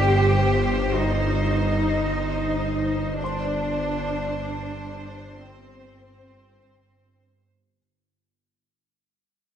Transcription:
0, 0, Header, 1, 6, 480
1, 0, Start_track
1, 0, Tempo, 500000
1, 9170, End_track
2, 0, Start_track
2, 0, Title_t, "Felt piano"
2, 0, Program_c, 0, 0
2, 0, Control_c, 0, 64, 127
2, 0, Note_on_c, 0, 74, 20
2, 0, Note_on_c, 0, 75, 31
2, 0, Note_on_c, 0, 86, 25
2, 1968, Note_off_c, 0, 75, 0
2, 3041, Note_off_c, 0, 74, 0
2, 3042, Note_off_c, 0, 86, 0
2, 3096, Control_c, 0, 64, 0
2, 3106, Note_on_c, 0, 72, 25
2, 3111, Note_on_c, 0, 84, 34
2, 3234, Control_c, 0, 64, 127
2, 6313, Note_off_c, 0, 72, 0
2, 6315, Note_off_c, 0, 84, 0
2, 7473, Control_c, 0, 64, 0
2, 9170, End_track
3, 0, Start_track
3, 0, Title_t, "Violin section"
3, 0, Program_c, 1, 48
3, 0, Note_on_c, 1, 72, 34
3, 3046, Note_off_c, 1, 72, 0
3, 3063, Note_on_c, 1, 72, 43
3, 7215, Note_off_c, 1, 72, 0
3, 9170, End_track
4, 0, Start_track
4, 0, Title_t, "Cello section"
4, 0, Program_c, 2, 48
4, 0, Note_on_c, 2, 67, 48
4, 896, Note_off_c, 2, 67, 0
4, 930, Note_on_c, 2, 63, 51
4, 3076, Note_on_c, 2, 62, 59
4, 3079, Note_off_c, 2, 63, 0
4, 5194, Note_off_c, 2, 62, 0
4, 5238, Note_on_c, 2, 60, 43
4, 6902, Note_off_c, 2, 60, 0
4, 9170, End_track
5, 0, Start_track
5, 0, Title_t, "Double bass section"
5, 0, Program_c, 3, 48
5, 0, Note_on_c, 3, 43, 33
5, 3042, Note_off_c, 3, 43, 0
5, 3077, Note_on_c, 3, 43, 40
5, 7222, Note_off_c, 3, 43, 0
5, 9170, End_track
6, 0, Start_track
6, 0, Title_t, "Synth drone"
6, 0, Program_c, 4, 95
6, 0, Note_on_c, 4, 31, 60
6, 3050, Note_off_c, 4, 31, 0
6, 3083, Note_on_c, 4, 31, 59
6, 7418, Note_off_c, 4, 31, 0
6, 9170, End_track
0, 0, End_of_file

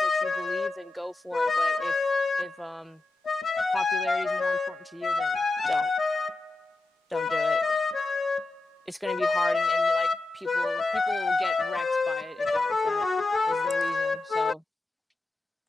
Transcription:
0, 0, Header, 1, 2, 480
1, 0, Start_track
1, 0, Tempo, 321199
1, 1249, Time_signature, 3, 2, 24, 8
1, 21729, End_track
2, 0, Start_track
2, 0, Title_t, "Accordion"
2, 0, Program_c, 0, 21
2, 0, Note_on_c, 0, 75, 110
2, 343, Note_off_c, 0, 75, 0
2, 359, Note_on_c, 0, 73, 72
2, 1002, Note_off_c, 0, 73, 0
2, 1978, Note_on_c, 0, 71, 77
2, 2201, Note_on_c, 0, 75, 101
2, 2208, Note_off_c, 0, 71, 0
2, 2645, Note_off_c, 0, 75, 0
2, 2696, Note_on_c, 0, 73, 86
2, 3604, Note_off_c, 0, 73, 0
2, 4875, Note_on_c, 0, 75, 72
2, 5092, Note_off_c, 0, 75, 0
2, 5128, Note_on_c, 0, 76, 98
2, 5339, Note_on_c, 0, 78, 79
2, 5376, Note_off_c, 0, 76, 0
2, 5584, Note_off_c, 0, 78, 0
2, 5605, Note_on_c, 0, 80, 108
2, 6035, Note_off_c, 0, 80, 0
2, 6079, Note_on_c, 0, 77, 96
2, 6321, Note_off_c, 0, 77, 0
2, 6360, Note_on_c, 0, 75, 77
2, 6564, Note_off_c, 0, 75, 0
2, 6573, Note_on_c, 0, 73, 70
2, 6992, Note_off_c, 0, 73, 0
2, 7512, Note_on_c, 0, 76, 85
2, 7749, Note_off_c, 0, 76, 0
2, 7769, Note_on_c, 0, 78, 83
2, 7981, Note_off_c, 0, 78, 0
2, 7991, Note_on_c, 0, 80, 87
2, 8331, Note_on_c, 0, 81, 75
2, 8346, Note_off_c, 0, 80, 0
2, 8419, Note_on_c, 0, 78, 105
2, 8443, Note_off_c, 0, 81, 0
2, 8666, Note_off_c, 0, 78, 0
2, 8688, Note_on_c, 0, 78, 79
2, 8925, Note_off_c, 0, 78, 0
2, 8942, Note_on_c, 0, 75, 76
2, 9383, Note_off_c, 0, 75, 0
2, 10664, Note_on_c, 0, 71, 74
2, 10881, Note_off_c, 0, 71, 0
2, 10906, Note_on_c, 0, 76, 99
2, 11374, Note_off_c, 0, 76, 0
2, 11383, Note_on_c, 0, 75, 90
2, 11806, Note_off_c, 0, 75, 0
2, 11868, Note_on_c, 0, 73, 70
2, 12512, Note_off_c, 0, 73, 0
2, 13537, Note_on_c, 0, 71, 74
2, 13724, Note_off_c, 0, 71, 0
2, 13767, Note_on_c, 0, 75, 101
2, 14231, Note_off_c, 0, 75, 0
2, 14263, Note_on_c, 0, 76, 100
2, 15131, Note_off_c, 0, 76, 0
2, 15646, Note_on_c, 0, 71, 77
2, 15898, Note_on_c, 0, 74, 71
2, 15906, Note_off_c, 0, 71, 0
2, 16129, Note_on_c, 0, 76, 80
2, 16137, Note_off_c, 0, 74, 0
2, 16355, Note_on_c, 0, 78, 69
2, 16389, Note_off_c, 0, 76, 0
2, 16579, Note_on_c, 0, 79, 86
2, 16607, Note_off_c, 0, 78, 0
2, 16838, Note_on_c, 0, 78, 79
2, 16857, Note_off_c, 0, 79, 0
2, 17068, Note_off_c, 0, 78, 0
2, 17082, Note_on_c, 0, 76, 93
2, 17324, Note_on_c, 0, 74, 69
2, 17351, Note_off_c, 0, 76, 0
2, 17550, Note_on_c, 0, 72, 71
2, 17577, Note_off_c, 0, 74, 0
2, 18239, Note_off_c, 0, 72, 0
2, 18520, Note_on_c, 0, 74, 82
2, 18590, Note_off_c, 0, 74, 0
2, 18611, Note_on_c, 0, 76, 72
2, 18624, Note_on_c, 0, 74, 96
2, 18665, Note_off_c, 0, 76, 0
2, 18742, Note_on_c, 0, 71, 76
2, 18769, Note_off_c, 0, 74, 0
2, 18984, Note_on_c, 0, 69, 73
2, 18997, Note_off_c, 0, 71, 0
2, 19215, Note_on_c, 0, 68, 69
2, 19253, Note_off_c, 0, 69, 0
2, 19436, Note_on_c, 0, 66, 86
2, 19472, Note_off_c, 0, 68, 0
2, 19704, Note_on_c, 0, 68, 69
2, 19717, Note_off_c, 0, 66, 0
2, 19921, Note_on_c, 0, 69, 85
2, 19953, Note_off_c, 0, 68, 0
2, 20180, Note_on_c, 0, 71, 73
2, 20197, Note_off_c, 0, 69, 0
2, 20417, Note_on_c, 0, 73, 82
2, 20434, Note_off_c, 0, 71, 0
2, 21121, Note_off_c, 0, 73, 0
2, 21387, Note_on_c, 0, 69, 86
2, 21643, Note_on_c, 0, 72, 73
2, 21666, Note_off_c, 0, 69, 0
2, 21729, Note_off_c, 0, 72, 0
2, 21729, End_track
0, 0, End_of_file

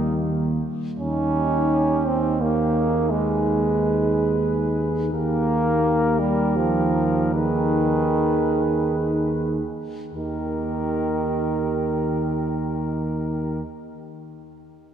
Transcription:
0, 0, Header, 1, 6, 480
1, 0, Start_track
1, 0, Key_signature, -3, "major"
1, 0, Tempo, 500000
1, 14335, End_track
2, 0, Start_track
2, 0, Title_t, "Cornet"
2, 0, Program_c, 0, 56
2, 0, Note_on_c, 0, 63, 47
2, 171, Note_off_c, 0, 63, 0
2, 960, Note_on_c, 0, 67, 45
2, 2283, Note_off_c, 0, 67, 0
2, 2333, Note_on_c, 0, 67, 39
2, 2649, Note_off_c, 0, 67, 0
2, 2673, Note_on_c, 0, 68, 38
2, 2985, Note_off_c, 0, 68, 0
2, 3002, Note_on_c, 0, 71, 41
2, 4893, Note_off_c, 0, 71, 0
2, 4927, Note_on_c, 0, 70, 45
2, 7050, Note_on_c, 0, 71, 48
2, 7065, Note_off_c, 0, 70, 0
2, 9278, Note_off_c, 0, 71, 0
2, 9732, Note_on_c, 0, 70, 35
2, 13068, Note_off_c, 0, 70, 0
2, 14335, End_track
3, 0, Start_track
3, 0, Title_t, "French horn section"
3, 0, Program_c, 1, 60
3, 0, Note_on_c, 1, 58, 53
3, 588, Note_off_c, 1, 58, 0
3, 952, Note_on_c, 1, 63, 47
3, 2279, Note_off_c, 1, 63, 0
3, 2316, Note_on_c, 1, 63, 42
3, 2965, Note_off_c, 1, 63, 0
3, 2979, Note_on_c, 1, 68, 47
3, 4910, Note_on_c, 1, 67, 46
3, 4920, Note_off_c, 1, 68, 0
3, 7013, Note_off_c, 1, 67, 0
3, 7062, Note_on_c, 1, 68, 51
3, 9284, Note_off_c, 1, 68, 0
3, 9732, Note_on_c, 1, 67, 37
3, 13068, Note_off_c, 1, 67, 0
3, 14335, End_track
4, 0, Start_track
4, 0, Title_t, "Euphonium"
4, 0, Program_c, 2, 58
4, 0, Note_on_c, 2, 55, 49
4, 621, Note_off_c, 2, 55, 0
4, 954, Note_on_c, 2, 63, 46
4, 2280, Note_off_c, 2, 63, 0
4, 2335, Note_on_c, 2, 63, 39
4, 2975, Note_off_c, 2, 63, 0
4, 2990, Note_on_c, 2, 63, 43
4, 4888, Note_off_c, 2, 63, 0
4, 4924, Note_on_c, 2, 63, 48
4, 7020, Note_off_c, 2, 63, 0
4, 7055, Note_on_c, 2, 63, 50
4, 9242, Note_off_c, 2, 63, 0
4, 9723, Note_on_c, 2, 63, 34
4, 13060, Note_off_c, 2, 63, 0
4, 14335, End_track
5, 0, Start_track
5, 0, Title_t, "Trombone"
5, 0, Program_c, 3, 57
5, 0, Note_on_c, 3, 51, 51
5, 625, Note_off_c, 3, 51, 0
5, 951, Note_on_c, 3, 61, 69
5, 1989, Note_on_c, 3, 60, 58
5, 2003, Note_off_c, 3, 61, 0
5, 2318, Note_on_c, 3, 58, 59
5, 2332, Note_off_c, 3, 60, 0
5, 2985, Note_on_c, 3, 56, 63
5, 3000, Note_off_c, 3, 58, 0
5, 4601, Note_off_c, 3, 56, 0
5, 4926, Note_on_c, 3, 58, 73
5, 5947, Note_on_c, 3, 55, 60
5, 5962, Note_off_c, 3, 58, 0
5, 6303, Note_on_c, 3, 53, 60
5, 6317, Note_off_c, 3, 55, 0
5, 7046, Note_off_c, 3, 53, 0
5, 7051, Note_on_c, 3, 51, 65
5, 9185, Note_off_c, 3, 51, 0
5, 9730, Note_on_c, 3, 51, 45
5, 13066, Note_off_c, 3, 51, 0
5, 14335, End_track
6, 0, Start_track
6, 0, Title_t, "Tuba"
6, 0, Program_c, 4, 58
6, 0, Note_on_c, 4, 39, 54
6, 589, Note_off_c, 4, 39, 0
6, 963, Note_on_c, 4, 39, 48
6, 4887, Note_off_c, 4, 39, 0
6, 4925, Note_on_c, 4, 39, 45
6, 9245, Note_off_c, 4, 39, 0
6, 9740, Note_on_c, 4, 39, 35
6, 13076, Note_off_c, 4, 39, 0
6, 14335, End_track
0, 0, End_of_file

